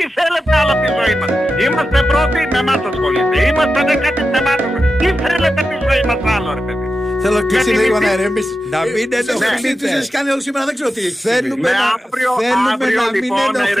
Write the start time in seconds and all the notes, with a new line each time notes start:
0.46 B1 D#5, davul low
0.57 davul high
0.67 F#3 B3 D#4 F#4, davul high
0.78 davul high
0.86 F#3 B3 D#4 F#4 C#5, davul high
0.97 davul high
1.06 F#2 B4, davul high
1.28 F#3 B3 D#4 F#4 C#5, davul high
1.40 davul high
1.48 B1 B4, davul high
1.70 F#3 B3 D#4 F#4 A#4, davul high
1.82 davul high
1.91 B1 B4, davul low
2.03 davul high
2.12 F#3 B3 D#4 F#4, davul high
2.30 F#3 B3 D#4 F#4 A#4, davul high
2.44 davul high
2.51 F#2 G#4, davul high
2.72 F#3 B3 D#4 F#4, davul high
2.77 F#4
2.84 davul high
2.93 B1 F#4, davul high
3.15 F#3 B3 D#4 F#4, davul high
3.26 davul high
3.35 F#1 D#5, davul low
3.46 davul high
3.55 F#3 A#3 C#4 F#4, davul high
3.75 F#3 A#3 C#4 F#4, davul high
3.81 C#5, davul high
3.94 C#2, davul high
3.99 B4
4.17 F#3 A#3 C#4 F#4 C#5, davul high
4.27 davul high
4.37 A#1 B4, davul high
4.59 F#3 A#3 C#4 F#4, davul high
4.64 A#4 B4
4.69 A#4, davul high
4.78 B1 B4, davul low
4.89 davul high
5.00 F#3 B3 D#4 F#4 A#4, davul high
5.19 F#3 B3 D#4 F#4, davul high
5.23 B4
5.38 F#2 C#5, davul high
5.60 F#3 B3 D#4 F#4 D#5, davul high
5.81 B1 C#5, davul high, davul low
5.92 davul high
6.03 F#3 B3 D#4 F#4 B4, davul high
6.14 davul high
6.20 B1 F#3 B3 F#4, davul low
6.25 D#4 F#4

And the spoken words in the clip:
Τι θέλετε άλλο από τη ζωή μας; Είμαστε πρώτοι, με εμάς ασχολείστε. Είμαστε δέκατοι, με εμάς ασχολείστε. Τι θέλετε από τη ζωή μας άλλο ρε παιδί. Θέλω και Με εσύ τη λίγο μισή- να ερεμήσεις. Να μην Ε, ενοχλείτε. Τους έχεις κάνει όλους σήμερα, δεν ξέρω τι έχεις συμβεί. Θέλουμε Ναι, να, αύριο, θέλουμε αύριο να μην λοιπόν να ενοχλείτε.